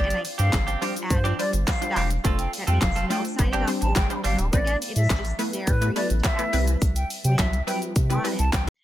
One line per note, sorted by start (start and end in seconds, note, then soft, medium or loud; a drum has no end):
0.00 0.13 G1 loud
0.00 0.22 F3 medium
0.00 0.59 G3 medium
0.00 0.22 C4 medium
0.00 0.23 D4 medium
0.00 0.59 D4 medium
0.00 0.59 F4 medium
0.00 0.23 G4 medium
0.00 0.59 C5 medium
0.00 0.19 D5 loud
0.10 closed hi-hat medium
0.10 shaker medium
0.24 muted clean electric guitar stroke soft
0.24 open hi-hat medium
0.24 shaker medium
0.38 0.50 G2 loud
0.38 0.51 F3 medium
0.38 0.51 C4 medium
0.38 0.51 D4 medium
0.38 0.51 G4 medium
0.38 0.79 F5 medium
0.38 closed hi-hat medium
0.38 shaker medium
0.53 0.76 G1 loud
0.53 muted clean electric guitar stroke medium
0.53 kick loud
0.53 snare loud
0.53 clap loud
0.53 closed hi-hat medium
0.53 shaker medium
0.67 0.80 F3 medium
0.67 0.80 C4 medium
0.67 0.80 D4 medium
0.67 0.79 G4 medium
0.67 closed hi-hat soft
0.67 shaker soft
0.81 0.97 F3 loud
0.81 1.13 G3 medium
0.81 0.96 C4 medium
0.81 1.13 D4 medium
0.81 0.95 D4 loud
0.81 1.13 F4 medium
0.81 0.95 G4 loud
0.81 1.13 C5 medium
0.81 open hi-hat medium
0.81 shaker medium
0.96 muted clean electric guitar stroke medium
0.96 closed hi-hat soft
0.96 shaker medium
1.10 1.33 G2 loud
1.10 1.34 C5 medium
1.10 muted clean electric guitar stroke soft
1.10 kick loud
1.10 closed hi-hat medium
1.10 shaker medium
1.24 1.37 F3 medium
1.24 1.35 G3 medium
1.24 1.38 C4 medium
1.24 1.38 D4 medium
1.24 1.35 D4 medium
1.24 1.35 F4 medium
1.24 1.39 G4 medium
1.24 1.35 C5 medium
1.24 closed hi-hat medium
1.24 shaker medium
1.39 1.70 G3 medium
1.39 1.70 D4 medium
1.39 1.71 F4 medium
1.39 1.71 C5 medium
1.39 1.51 D5 medium
1.39 muted clean electric guitar stroke soft
1.39 open hi-hat medium
1.39 shaker medium
1.53 1.65 G1 loud
1.53 muted clean electric guitar stroke soft
1.53 closed hi-hat medium
1.53 shaker medium
1.68 2.08 F5 medium
1.68 kick loud
1.68 snare loud
1.68 clap loud
1.68 closed hi-hat medium
1.68 shaker medium
1.81 2.13 G3 medium
1.81 2.13 D4 medium
1.81 2.13 F4 medium
1.81 2.13 C5 medium
1.81 muted clean electric guitar stroke soft
1.81 closed hi-hat medium
1.81 shaker medium
1.96 2.19 E1 medium
1.96 2.12 F3 medium
1.96 2.10 C4 medium
1.96 2.10 D4 loud
1.96 2.09 G4 medium
1.96 open hi-hat medium
1.96 shaker medium
2.10 muted clean electric guitar stroke medium
2.10 closed hi-hat medium
2.10 shaker medium
2.24 2.47 F1 loud
2.24 2.51 A3 medium
2.24 2.87 A3 medium
2.24 2.51 C4 medium
2.24 2.88 D4 medium
2.24 2.88 F4 medium
2.24 2.51 F4 medium
2.24 2.51 A4 medium
2.24 2.88 C5 medium
2.24 kick loud
2.24 closed hi-hat medium
2.24 shaker medium
2.39 2.51 G5 medium
2.39 closed hi-hat medium
2.39 shaker medium
2.53 muted clean electric guitar stroke soft
2.53 open hi-hat medium
2.53 shaker medium
2.67 2.79 F2 loud
2.67 2.80 A3 medium
2.67 2.80 C4 medium
2.67 2.80 F4 medium
2.67 2.80 A4 medium
2.67 2.79 G5 medium
2.67 closed hi-hat medium
2.67 shaker medium
2.81 3.04 F1 loud
2.81 3.05 F5 medium
2.81 kick loud
2.81 snare medium
2.81 clap loud
2.81 closed hi-hat medium
2.81 shaker medium
2.96 3.09 A3 medium
2.96 3.09 C4 medium
2.96 3.09 F4 medium
2.96 3.08 A4 medium
2.96 closed hi-hat soft
2.96 shaker soft
3.10 3.26 A3 medium
3.10 3.39 A3 medium
3.10 3.24 C4 medium
3.10 3.38 D4 medium
3.10 3.39 F4 medium
3.10 3.24 F4 medium
3.10 3.23 A4 medium
3.10 3.38 C5 medium
3.10 3.22 G5 medium
3.10 open hi-hat medium
3.10 shaker medium
3.24 muted clean electric guitar stroke medium
3.24 closed hi-hat soft
3.24 shaker medium
3.38 3.50 G1 loud
3.38 3.50 G3 medium
3.38 3.50 C4 medium
3.38 3.50 D4 medium
3.38 3.51 C5 medium
3.38 muted clean electric guitar stroke soft
3.38 kick loud
3.38 closed hi-hat medium
3.38 shaker medium
3.53 3.65 G1 medium
3.53 3.64 G3 medium
3.53 3.66 G3 medium
3.53 3.64 C4 medium
3.53 3.66 C4 medium
3.53 3.67 D4 medium
3.53 3.64 D4 medium
3.53 3.67 G4 loud
3.53 3.64 C5 medium
3.53 3.65 G5 medium
3.53 closed hi-hat medium
3.53 shaker medium
3.67 3.99 G3 medium
3.67 3.99 C4 medium
3.67 3.99 D4 medium
3.67 3.99 C5 medium
3.67 muted clean electric guitar stroke soft
3.67 open hi-hat medium
3.67 shaker soft
3.81 3.93 A1 medium
3.81 3.94 A5 medium
3.81 muted clean electric guitar stroke medium
3.81 closed hi-hat medium
3.81 shaker medium
3.96 4.07 G1 medium
3.96 4.08 G5 medium
3.96 kick loud
3.96 snare loud
3.96 clap loud
3.96 closed hi-hat medium
3.96 shaker medium
4.10 4.42 G3 medium
4.10 4.42 C4 medium
4.10 4.42 D4 medium
4.10 4.42 C5 medium
4.10 muted clean electric guitar stroke soft
4.10 closed hi-hat medium
4.10 shaker medium
4.24 4.36 G1 loud
4.24 4.40 G3 medium
4.24 4.38 C4 medium
4.24 4.38 D4 loud
4.24 4.37 G4 medium
4.24 4.36 F5 medium
4.24 open hi-hat medium
4.24 shaker medium
4.38 4.50 D1 loud
4.38 muted clean electric guitar stroke medium
4.38 closed hi-hat medium
4.38 shaker medium
4.53 4.76 A1 loud
4.53 5.16 A3 medium
4.53 5.16 B3 medium
4.53 5.16 E4 medium
4.53 5.16 B4 medium
4.53 4.77 D5 loud
4.53 kick loud
4.53 closed hi-hat medium
4.53 shaker medium
4.67 closed hi-hat medium
4.67 shaker medium
4.82 open hi-hat medium
4.82 shaker medium
4.95 5.07 A2 medium
4.95 5.36 E5 medium
4.95 closed hi-hat medium
4.95 shaker medium
5.10 5.33 A1 loud
5.10 kick loud
5.10 snare loud
5.10 clap loud
5.10 closed hi-hat medium
5.10 shaker medium
5.25 closed hi-hat soft
5.25 shaker soft
5.39 5.70 A3 medium
5.39 5.70 B3 medium
5.39 5.70 E4 medium
5.39 5.71 B4 medium
5.39 open hi-hat medium
5.39 shaker medium
5.53 closed hi-hat soft
5.53 shaker medium
5.67 5.90 A2 loud
5.67 5.91 B4 medium
5.67 kick loud
5.67 closed hi-hat medium
5.67 shaker medium
5.81 5.92 A3 medium
5.81 5.92 B3 medium
5.81 5.92 E4 medium
5.81 5.92 B4 medium
5.81 closed hi-hat medium
5.81 shaker medium
5.96 6.27 A3 medium
5.96 6.28 B3 medium
5.96 6.28 E4 medium
5.96 6.28 B4 medium
5.96 6.08 D5 medium
5.96 open hi-hat medium
5.96 shaker soft
6.10 6.22 A1 medium
6.10 closed hi-hat medium
6.10 shaker medium
6.24 6.65 E5 medium
6.24 kick loud
6.24 snare loud
6.24 clap loud
6.24 closed hi-hat medium
6.24 shaker medium
6.38 6.53 A3 medium
6.38 6.53 B3 medium
6.38 6.52 E4 medium
6.38 6.52 B4 medium
6.38 closed hi-hat medium
6.38 shaker medium
6.53 6.76 C2 loud
6.53 7.44 G3 medium
6.53 7.44 C4 medium
6.53 7.45 E4 medium
6.53 7.45 B4 medium
6.53 open hi-hat medium
6.53 shaker medium
6.67 closed hi-hat medium
6.67 shaker medium
6.82 7.04 C2 loud
6.82 kick loud
6.82 closed hi-hat medium
6.82 shaker medium
6.96 7.08 G5 medium
6.96 closed hi-hat medium
6.96 shaker medium
7.10 open hi-hat medium
7.10 shaker medium
7.24 7.36 C3 loud
7.24 7.36 G5 medium
7.24 closed hi-hat medium
7.24 shaker medium
7.39 7.62 C2 loud
7.39 7.62 E5 medium
7.39 kick loud
7.39 snare loud
7.39 clap loud
7.39 closed hi-hat medium
7.39 shaker medium
7.53 closed hi-hat soft
7.53 shaker soft
7.67 7.99 G3 medium
7.67 7.99 C4 medium
7.67 7.99 E4 medium
7.67 7.99 B4 medium
7.67 7.80 G5 medium
7.67 open hi-hat medium
7.67 shaker medium
7.82 closed hi-hat soft
7.82 shaker medium
7.96 8.19 C3 loud
7.96 kick loud
7.96 closed hi-hat medium
7.96 shaker medium
8.10 8.20 G3 medium
8.10 8.21 C4 medium
8.10 8.21 E4 medium
8.10 8.21 B4 medium
8.10 8.22 G5 medium
8.10 closed hi-hat medium
8.10 shaker medium
8.24 8.56 G3 medium
8.24 8.56 C4 medium
8.24 8.56 E4 medium
8.24 8.56 B4 medium
8.24 open hi-hat medium
8.24 shaker medium
8.39 8.50 C2 medium
8.39 8.51 A5 medium
8.39 closed hi-hat medium
8.39 shaker medium
8.53 8.69 C2 loud
8.53 8.65 G5 medium
8.53 kick loud
8.53 snare loud
8.53 clap loud
8.53 closed hi-hat medium
8.53 shaker medium